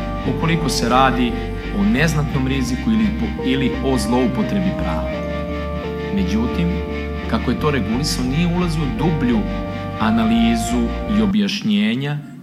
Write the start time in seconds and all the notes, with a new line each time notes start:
Already playing: G1 F3 A#3 D4 G4 D5 F5 G5 D6
0.23 G1 G2 D3 F3 A#3 D4 G4
0.27 A4
0.57 G1 F3 A#3 D4 G4
0.93 G1 F3 A#3 D4 G4
1.27 G1 F3 A#3 D4 G4
1.63 G1 G2 D3 F3 A#3 D4 G4
1.99 A#1 F3 A#3 D4 G4
2.33 C2 C3 D#3 G3 A#3 D#4 A#4 C6
2.68 C2 A#3 D#4 A#4
3.03 C2 C3 G3 A#3 D#4 A#4
3.37 C2 A#3 D#4 G4 A#4
3.72 C2 G3 A#3 D#4 A#4 D5
4.07 C2 A#3 D#4 A#4
4.42 C2 C3 G3 A#3 D#4 D#5
4.46 A#4
4.77 C2 D#4 A#4 D#5
4.82 A#3
5.12 D2 D3 F3 D4 F4 A4 D5 F5 D6
5.48 D2 A3 D4 F4 A4 D5
5.83 D2 D3 F3 D4 F4 A4
6.18 D2 D4 F4 A4
6.53 D2 F3 D4 F4 A4
6.87 D2 A3 D4 F4 A4
7.23 D2 D3 F3 D4 F4 A4
7.57 F1 A3 D4 F4 A4
7.92 G1 G2 D3 F3 A#3 D4 G4 A#4 G5
8.27 G1 F3 A#3 D4 G4
8.62 G1 G2 D3 F3 A#3 D4 G4
8.96 G1 F3 A#3 D4 G4 A#4
9.31 G1 F3 A#3 D4 G4 D5
9.66 G1 F3 A#3 D4 G4
10.01 G1 G2 D3 F3 A#3 D4 G4 F5
10.35 A1 F3 A#3 D4 G4
10.71 A#1 A#2 D3 F3 A#3 D4 G4 A#4 D5
11.06 A#1 F3 A#3 D4 G4